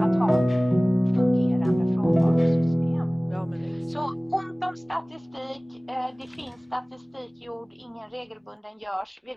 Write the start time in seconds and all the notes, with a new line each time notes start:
Already playing: B2 F#3 E4 E5 F#5
0.28 B2 D#5
0.71 F#3
1.16 B3
1.65 F#3
2.03 E2
2.09 B2
2.15 E3 E5
2.21 B3
2.27 G#4
2.33 B4